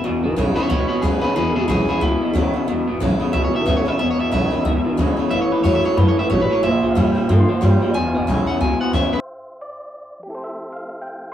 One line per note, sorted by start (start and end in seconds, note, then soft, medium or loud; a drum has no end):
0.04 0.19 E1 medium
0.04 0.67 E2 medium
0.04 0.22 E2 medium
0.04 0.22 B2 medium
0.23 0.34 G#1 medium
0.23 0.35 E2 medium
0.23 0.36 B2 medium
0.36 0.52 B1 medium
0.36 0.55 E2 medium
0.36 0.55 C#3 medium
0.36 0.55 E3 medium
0.36 0.56 G#3 medium
0.36 0.56 B3 medium
0.36 0.55 E4 medium
0.55 0.68 E2 medium
0.55 0.69 C#3 medium
0.55 0.70 B3 soft
0.55 0.68 E4 medium
0.55 0.69 E4 medium
0.55 0.68 C#5 medium
0.55 muted upright bass stroke medium
0.69 0.85 C#2 medium
0.69 0.87 E2 medium
0.69 1.33 B2 medium
0.69 0.88 B2 medium
0.69 0.87 E4 medium
0.69 0.87 C#5 medium
0.88 1.02 E2 medium
0.88 1.02 B2 medium
0.88 1.01 E4 medium
0.88 1.02 C#5 medium
0.88 muted upright bass stroke medium
1.02 1.18 D2 medium
1.02 1.20 E2 medium
1.02 1.20 C#3 loud
1.02 1.21 E3 medium
1.02 1.22 G#3 medium
1.02 1.22 B3 loud
1.02 1.20 E4 loud
1.02 1.20 G#4 medium
1.02 1.21 B4 medium
1.21 1.34 E2 medium
1.21 1.35 C#3 medium
1.21 1.36 B3 soft
1.21 1.35 E4 medium
1.21 1.34 G#4 medium
1.21 1.35 B4 medium
1.21 muted upright bass stroke medium
1.36 1.50 E1 loud
1.36 1.53 E2 medium
1.36 1.99 E2 medium
1.36 1.54 B2 loud
1.36 1.54 G#4 medium
1.36 1.55 B4 medium
1.55 1.65 G#1 medium
1.55 1.68 E2 medium
1.55 1.68 B2 medium
1.55 1.67 E4 medium
1.55 1.68 G#4 medium
1.68 1.83 B1 medium
1.68 1.86 E2 medium
1.68 1.87 C#3 medium
1.68 1.87 E3 medium
1.68 1.87 G#3 medium
1.68 1.88 B3 medium
1.68 1.86 E4 medium
1.68 1.87 E4 loud
1.68 1.88 G#4 medium
1.88 2.01 E2 medium
1.88 2.01 C#3 medium
1.88 2.02 B3 soft
1.88 2.01 E4 medium
1.88 2.02 G#4 medium
1.88 muted upright bass stroke medium
2.01 2.16 C#2 loud
2.01 2.19 E2 medium
2.01 2.65 B2 medium
2.01 2.19 B2 medium
2.01 2.98 E4 medium
2.21 2.33 E2 medium
2.21 2.34 B2 medium
2.21 muted upright bass stroke medium
2.33 2.49 D2 medium
2.33 2.52 E2 medium
2.33 2.52 C#3 loud
2.33 2.53 E3 medium
2.33 2.53 G#3 medium
2.33 2.54 B3 loud
2.33 2.52 E4 loud
2.54 2.66 E2 medium
2.54 2.67 C#3 medium
2.54 2.68 B3 soft
2.54 2.67 E4 medium
2.54 muted upright bass stroke medium
2.68 2.82 E1 loud
2.68 2.85 E2 medium
2.68 3.31 E2 medium
2.68 2.85 B2 loud
2.87 2.97 G#1 medium
2.87 2.99 E2 medium
2.87 3.00 B2 medium
3.00 3.16 B1 medium
3.00 3.18 E2 medium
3.00 3.19 C#3 medium
3.00 3.19 E3 medium
3.00 3.20 G#3 medium
3.00 3.20 B3 medium
3.00 3.18 E4 medium
3.20 3.32 E2 medium
3.20 3.32 C#3 medium
3.20 3.34 B3 medium
3.20 3.33 E4 medium
3.20 muted upright bass stroke medium
3.33 3.49 C#2 medium
3.33 3.51 E2 medium
3.33 3.96 B2 medium
3.33 3.51 B2 medium
3.33 3.44 E5 medium
3.44 3.55 C#5 medium
3.53 3.65 E2 medium
3.53 3.65 B2 medium
3.53 3.65 E5 medium
3.53 muted upright bass stroke medium
3.66 3.82 D2 medium
3.66 3.84 E2 medium
3.66 3.84 C#3 loud
3.66 3.85 E3 medium
3.66 3.85 G#3 medium
3.66 3.86 B3 medium
3.66 3.84 E4 medium
3.66 3.76 E5 loud
3.77 3.88 C#5 medium
3.85 3.98 E2 medium
3.85 3.98 C#3 medium
3.85 4.00 B3 medium
3.85 3.99 E4 medium
3.85 3.98 E5 medium
3.85 muted upright bass stroke medium
3.99 4.14 E1 medium
3.99 4.63 E2 medium
3.99 4.17 E2 medium
3.99 4.17 B2 loud
3.99 4.10 E5 medium
4.11 4.20 C#5 medium
4.19 4.29 G#1 medium
4.19 4.31 E2 medium
4.19 4.31 B2 medium
4.19 4.31 E5 medium
4.31 4.47 B1 medium
4.31 4.50 E2 medium
4.31 4.50 C#3 medium
4.31 4.51 E3 medium
4.31 4.51 G#3 medium
4.31 4.52 B3 medium
4.31 4.49 E4 loud
4.31 4.96 E5 medium
4.51 4.63 E2 medium
4.51 4.64 C#3 medium
4.51 4.65 B3 soft
4.51 4.64 E4 medium
4.51 muted upright bass stroke medium
4.65 4.80 C#2 medium
4.65 4.82 E2 medium
4.65 5.28 B2 medium
4.65 4.83 B2 medium
4.84 4.97 E2 medium
4.84 4.97 B2 medium
4.84 muted upright bass stroke medium
4.97 5.13 D2 medium
4.97 5.16 E2 medium
4.97 5.16 C#3 medium
4.97 5.16 E3 medium
4.97 5.17 G#3 loud
4.97 5.17 B3 medium
4.97 5.16 E4 loud
5.17 5.30 E2 medium
5.17 5.30 C#3 medium
5.17 5.31 B3 soft
5.17 5.30 E4 medium
5.17 muted upright bass stroke medium
5.31 5.46 A1 loud
5.31 5.94 A2 medium
5.31 5.49 A2 medium
5.31 5.49 E3 medium
5.31 5.41 E5 loud
5.42 5.52 C#5 medium
5.51 5.61 C#2 medium
5.51 5.63 A2 medium
5.51 5.63 E3 medium
5.51 5.63 B4 medium
5.64 5.79 E2 medium
5.64 5.82 A2 medium
5.64 5.83 E3 medium
5.64 5.82 F#3 loud
5.64 5.83 A3 medium
5.64 5.83 C#4 loud
5.64 5.82 E4 loud
5.64 5.75 C#5 medium
5.75 5.85 E5 medium
5.83 5.96 A2 medium
5.83 5.96 F#3 medium
5.83 5.97 C#4 medium
5.83 5.96 E4 medium
5.83 5.97 C#5 medium
5.83 muted upright bass stroke medium
5.97 6.12 F#2 medium
5.97 6.29 G#2 medium
5.97 6.15 A2 medium
5.97 6.15 E3 medium
5.97 6.08 B4 medium
6.08 6.19 C#5 medium
6.17 6.29 A2 medium
6.17 6.29 E3 medium
6.17 6.30 E5 medium
6.17 muted upright bass stroke medium
6.30 6.45 A1 medium
6.30 6.62 A2 medium
6.30 6.48 A2 medium
6.30 6.48 F#3 medium
6.30 6.41 C#5 medium
6.41 6.52 B4 medium
6.50 6.62 A2 medium
6.50 6.62 F#3 medium
6.50 6.63 C#5 medium
6.50 muted upright bass stroke medium
6.63 6.78 A#1 medium
6.63 7.26 A#2 medium
6.63 6.81 A#2 medium
6.63 6.81 F3 medium
6.63 7.27 E5 loud
6.83 6.93 C#2 medium
6.83 6.95 A#2 medium
6.83 6.95 F3 medium
6.95 7.11 E2 medium
6.95 7.14 A#2 medium
6.95 7.14 E3 medium
6.95 7.15 G3 medium
6.95 7.14 G3 medium
6.95 7.15 C#4 medium
6.95 7.13 E4 loud
7.14 7.27 A#2 medium
7.14 7.28 G3 medium
7.14 7.29 C#4 soft
7.14 7.28 E4 medium
7.14 muted upright bass stroke medium
7.29 7.44 G2 medium
7.29 7.46 A#2 medium
7.29 7.60 E3 medium
7.29 7.47 F3 medium
7.49 7.61 A#2 medium
7.49 7.61 F3 medium
7.49 muted upright bass stroke medium
7.61 7.77 G2 medium
7.61 7.79 A#2 medium
7.61 7.93 E3 medium
7.61 7.93 G3 medium
7.61 7.80 G3 medium
7.61 7.94 C#4 medium
7.61 7.94 E4 loud
7.82 7.94 A#2 medium
7.82 7.94 G3 medium
7.82 muted upright bass stroke medium
7.94 8.10 E1 medium
7.94 8.58 E2 medium
7.94 8.12 E2 medium
7.94 8.13 B2 medium
7.94 8.45 G#5 loud
8.14 8.24 G#1 medium
8.14 8.26 E2 medium
8.14 8.27 B2 medium
8.27 8.42 B1 medium
8.27 8.45 E2 medium
8.27 8.46 C#3 medium
8.27 8.46 E3 medium
8.27 8.46 G#3 medium
8.27 8.47 B3 loud
8.27 8.45 E4 loud
8.46 8.59 E2 medium
8.46 8.60 C#3 medium
8.46 8.61 B3 soft
8.46 8.60 E4 medium
8.46 8.60 F#5 medium
8.46 muted upright bass stroke medium
8.61 8.75 C#2 medium
8.61 8.78 E2 medium
8.61 9.20 B2 medium
8.61 8.79 B2 loud
8.61 8.80 G#5 medium
8.79 8.92 E2 medium
8.79 8.93 B2 medium
8.79 8.93 F#5 medium
8.79 muted upright bass stroke medium
8.93 9.08 D2 loud
8.93 9.11 E2 medium
8.93 9.11 C#3 loud
8.93 9.12 E3 medium
8.93 9.12 G#3 medium
8.93 9.13 B3 medium
8.93 9.12 E4 medium
8.93 9.12 E5 medium
9.13 9.20 E2 medium
9.13 9.20 C#3 medium
9.13 9.20 B3 soft
9.13 9.20 E4 medium
9.13 9.20 B4 medium
9.13 muted upright bass stroke medium